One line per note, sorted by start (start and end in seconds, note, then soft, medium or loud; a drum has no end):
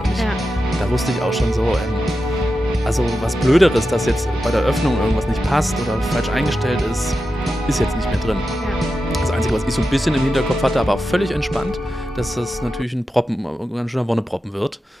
0.00 0.38 B3 medium
0.00 0.72 D4 medium
0.00 0.12 G#4 medium
0.04 0.35 B1 loud
0.04 1.38 B2 medium
0.04 2.74 F#3 medium
0.04 1.40 F#3 medium
0.04 1.40 A3 loud
0.04 5.40 A4 medium
0.04 8.10 F#5 medium
0.04 2.72 B5 medium
0.04 5.40 D6 medium
0.04 kick loud
0.04 floor tom loud
0.04 crash loud
0.04 tambourine medium
0.10 1.41 D4 medium
0.39 1.40 B3 medium
0.39 tambourine medium
0.56 0.71 B1 medium
0.56 floor tom medium
0.72 1.02 B1 medium
0.72 1.73 D4 medium
0.72 snare loud
0.72 tambourine medium
1.06 1.36 B2 loud
1.06 2.07 A4 medium
1.06 tambourine medium
1.40 1.70 B1 loud
1.40 2.05 B2 medium
1.40 2.07 F#3 medium
1.40 2.07 A3 medium
1.40 3.08 B3 medium
1.40 2.08 D4 medium
1.40 kick medium
1.40 floor tom medium
1.40 tambourine medium
1.74 2.03 B1 loud
1.74 2.40 D4 medium
1.74 kick loud
1.74 tambourine medium
2.06 2.37 B1 loud
2.06 2.72 B2 medium
2.06 2.74 F#3 medium
2.06 2.74 A3 medium
2.06 2.75 D4 medium
2.06 3.75 A4 medium
2.06 snare loud
2.06 tambourine medium
2.41 2.71 A1 medium
2.41 3.41 D4 medium
2.41 floor tom medium
2.58 floor tom medium
2.73 3.04 B1 loud
2.73 3.75 B2 medium
2.73 3.78 F#3 medium
2.73 5.44 F#3 medium
2.73 3.75 A3 medium
2.73 3.74 D4 medium
2.73 5.42 A5 medium
2.73 kick loud
2.73 floor tom loud
2.73 tambourine medium
3.08 4.09 B3 medium
3.08 tambourine medium
3.25 3.40 B1 medium
3.25 floor tom medium
3.42 3.72 B1 medium
3.42 4.42 D4 medium
3.42 snare loud
3.42 tambourine medium
3.75 4.05 B2 loud
3.75 4.09 F#3 soft
3.75 4.10 A3 soft
3.75 4.09 D4 medium
3.75 4.76 A4 medium
3.75 floor tom medium
3.75 tambourine medium
4.08 4.39 B1 loud
4.08 4.75 B2 medium
4.08 4.77 F#3 medium
4.08 4.77 A3 medium
4.08 5.78 B3 medium
4.08 4.78 D4 medium
4.08 kick medium
4.08 floor tom medium
4.08 tambourine medium
4.43 4.73 B1 loud
4.43 5.09 D4 medium
4.43 tambourine medium
4.76 5.07 B1 loud
4.76 5.44 B2 medium
4.76 5.45 F#3 medium
4.76 5.45 A3 medium
4.76 5.46 D4 medium
4.76 5.51 A4 medium
4.76 snare loud
4.76 tambourine medium
5.11 5.40 F#1 medium
5.11 5.51 D4 medium
5.11 kick medium
5.11 floor tom medium
5.27 floor tom soft
5.43 5.74 G#1 medium
5.43 6.78 G#2 medium
5.43 6.77 D#3 medium
5.43 8.14 F#3 medium
5.43 6.78 F#3 medium
5.43 6.80 B3 medium
5.43 8.11 G#4 medium
5.43 10.80 B5 medium
5.43 8.11 D#6 medium
5.43 kick loud
5.43 floor tom loud
5.43 tambourine medium
5.48 6.80 D#4 medium
5.78 6.79 B3 medium
5.78 tambourine medium
5.95 6.10 G#1 medium
5.95 floor tom medium
6.12 6.41 G#1 medium
6.12 7.12 D#4 medium
6.12 snare loud
6.12 tambourine medium
6.46 6.75 G#2 loud
6.46 7.46 G#4 medium
6.46 floor tom medium
6.46 tambourine medium
6.79 7.09 G#1 loud
6.79 7.44 D#3 medium
6.79 7.46 F#3 medium
6.79 8.14 B3 medium
6.79 7.48 B3 medium
6.79 7.47 D#4 medium
6.79 kick medium
6.79 floor tom medium
6.79 tambourine medium
7.13 7.43 G#1 loud
7.13 7.79 D#4 medium
7.13 kick loud
7.13 tambourine medium
7.46 7.77 G#1 loud
7.46 8.13 D#3 medium
7.46 8.14 F#3 medium
7.46 8.14 B3 medium
7.46 8.15 D#4 medium
7.46 8.21 G#4 medium
7.46 snare loud
7.46 tambourine medium
7.80 8.10 D1 medium
7.80 8.21 D#4 medium
7.80 floor tom medium
7.97 floor tom medium
8.14 8.44 E1 loud
8.14 9.15 E3 medium
8.14 9.17 A3 medium
8.14 8.47 B3 medium
8.14 9.17 D4 medium
8.14 9.16 A4 medium
8.14 10.82 A4 medium
8.14 9.13 B4 loud
8.14 10.82 E5 medium
8.14 10.81 D6 medium
8.14 kick loud
8.14 floor tom loud
8.14 tambourine medium
8.48 9.48 B3 medium
8.48 tambourine medium
8.65 8.80 E1 medium
8.65 floor tom medium
8.81 9.12 E1 medium
8.81 9.82 D4 medium
8.81 snare loud
8.81 tambourine medium
9.14 9.45 E2 loud
9.14 9.48 D4 soft
9.14 10.16 A4 medium
9.14 9.49 A4 soft
9.14 9.49 B4 medium
9.14 floor tom medium
9.14 tambourine medium
9.49 9.79 E1 loud
9.49 10.16 A3 medium
9.49 10.91 B3 medium
9.49 10.17 D4 medium
9.49 10.18 A4 medium
9.49 10.18 B4 medium
9.49 kick medium
9.49 floor tom medium
9.49 tambourine medium
9.82 10.12 E1 loud
9.82 10.50 D4 medium
9.82 kick loud
9.82 tambourine medium
10.16 10.46 E1 loud
10.16 11.35 A3 medium
10.16 11.35 D4 medium
10.16 11.85 A4 medium
10.16 11.35 A4 medium
10.16 10.85 B4 medium
10.16 snare medium
10.33 snare medium
10.49 10.80 E1 medium
10.49 11.51 D4 medium
10.49 snare loud
10.66 snare medium
10.83 11.13 D1 medium
10.83 12.82 F#3 medium
10.83 12.82 A4 medium
10.83 12.82 F#5 soft
10.83 12.82 C#6 medium
10.83 12.82 D6 medium
10.83 kick medium
10.83 floor tom medium
11.18 12.18 A3 medium
11.34 11.49 D1 medium
11.34 floor tom medium
11.51 11.81 D1 medium
11.51 12.51 C#4 medium
11.51 snare loud
11.85 12.30 D1 medium
11.85 12.82 A4 medium
11.85 floor tom medium
12.19 12.82 A3 medium
12.19 floor tom medium
12.52 12.82 D1 medium
12.52 12.82 C#4 medium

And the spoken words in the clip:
Und ich, ja. da wusste ich auch schon so, ähm, also was Blöderes, dass jetzt bei der Öffnung irgendwas nicht passt oder falsch eingestellt ist, ist jetzt nicht mehr drin. Ja. Das Einzige, was ich so ein bisschen im Hinterkopf hatte, aber auch völlig entspannt, dass das natürlich ein Proppen, ein ganz schöner Wonneproppen wird.